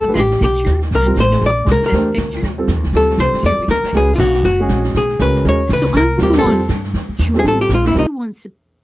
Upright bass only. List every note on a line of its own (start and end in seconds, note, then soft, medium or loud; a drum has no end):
0.00 0.15 G1 medium
0.16 0.40 A1 medium
0.41 0.66 B1 medium
0.66 0.90 D#2 medium
0.91 1.16 C2 medium
1.17 1.41 A1 medium
1.42 1.66 A#1 medium
1.66 1.81 C2 medium
1.81 muted upright bass stroke soft
1.92 2.17 E2 medium
2.17 2.42 D2 medium
2.43 2.67 D#2 medium
2.68 2.76 F2 medium
2.76 2.84 D#2 soft
2.84 2.93 C#2 medium
2.93 3.17 D2 medium
3.18 3.32 C2 medium
3.33 muted upright bass stroke soft
3.43 3.57 F2 medium
3.58 muted upright bass stroke soft
3.68 3.82 D#2 medium
3.83 muted upright bass stroke soft
3.93 4.18 C#2 medium
4.18 4.43 B1 medium
4.44 4.68 F#1 medium
4.69 4.93 A#1 medium
4.94 5.19 B1 medium
5.19 5.44 C#2 medium
5.45 5.69 D#2 medium
5.69 5.94 C#2 medium
5.94 6.18 C2 medium
6.19 6.44 D#2 medium
6.44 6.68 F2 medium
6.69 6.93 G2 medium
6.94 7.08 F2 medium
7.09 muted upright bass stroke soft
7.19 7.44 E2 medium
7.44 7.69 A1 medium
7.69 7.94 A#1 medium
7.95 8.07 C2 medium